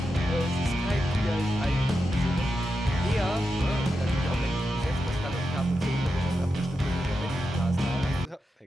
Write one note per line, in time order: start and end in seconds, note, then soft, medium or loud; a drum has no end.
0.00 0.14 F1 medium
0.00 0.11 F2 medium
0.15 0.62 F1 loud
0.15 0.64 F2 medium
0.15 kick loud
0.15 crash medium
0.40 crash medium
0.65 0.88 A#1 medium
0.65 0.89 A#2 loud
0.65 kick loud
0.65 crash medium
0.89 1.13 F1 loud
0.89 1.13 F2 loud
0.89 kick loud
0.89 crash medium
1.14 1.60 G#1 loud
1.14 1.62 G#2 loud
1.14 kick loud
1.14 crash medium
1.40 crash medium
1.63 1.87 C2 medium
1.63 1.87 C3 medium
1.63 kick loud
1.63 crash medium
1.88 2.11 F1 medium
1.88 2.08 F2 medium
1.88 snare loud
1.88 crash medium
2.11 2.36 F1 loud
2.11 2.35 F2 medium
2.11 kick loud
2.11 crash medium
2.36 2.83 A#1 medium
2.36 2.85 A#2 loud
2.36 kick loud
2.36 crash medium
2.63 crash medium
2.86 3.09 F1 loud
2.86 3.09 F2 loud
2.86 kick loud
2.86 crash medium
3.10 3.57 G#1 loud
3.10 3.58 G#2 loud
3.10 kick loud
3.10 crash medium
3.36 crash medium
3.59 3.83 C2 medium
3.59 3.83 C3 medium
3.59 kick loud
3.59 crash medium
3.83 4.07 F1 medium
3.83 4.04 F2 medium
3.83 snare loud
3.83 crash medium
3.98 snare soft
4.08 4.32 F1 loud
4.08 4.32 F2 medium
4.08 kick loud
4.08 crash medium
4.33 4.79 A#1 medium
4.33 4.82 A#2 loud
4.33 kick loud
4.33 crash medium
4.59 crash medium
4.82 5.06 F1 loud
4.82 5.06 F2 loud
4.82 kick loud
4.82 open hi-hat medium
5.07 5.30 G#1 medium
5.07 5.31 G#2 medium
5.07 kick medium
5.07 open hi-hat soft
5.32 5.55 F1 medium
5.32 5.56 F2 loud
5.32 open hi-hat medium
5.57 5.79 F1 medium
5.57 5.76 F2 medium
5.57 open hi-hat soft
5.81 6.04 C2 medium
5.81 6.05 C3 loud
5.81 snare loud
5.81 open hi-hat medium
6.05 6.29 F1 medium
6.05 6.29 F2 medium
6.05 kick loud
6.05 open hi-hat medium
6.19 snare soft
6.30 6.54 F1 medium
6.30 6.50 F2 medium
6.30 open hi-hat medium
6.55 6.78 F1 medium
6.55 6.75 F2 medium
6.55 open hi-hat soft
6.79 7.03 F1 loud
6.79 7.03 F2 medium
6.79 kick loud
6.79 open hi-hat medium
7.04 7.27 G#1 medium
7.04 7.28 G#2 loud
7.04 kick loud
7.04 open hi-hat soft
7.29 7.52 F1 medium
7.29 7.52 F2 medium
7.29 open hi-hat medium
7.53 7.76 F1 medium
7.53 7.73 F2 medium
7.53 open hi-hat medium
7.78 8.01 C2 medium
7.78 8.02 C3 loud
7.78 snare medium
7.78 open hi-hat medium
8.03 8.25 F1 medium
8.03 8.25 F2 medium
8.03 kick loud
8.03 open hi-hat medium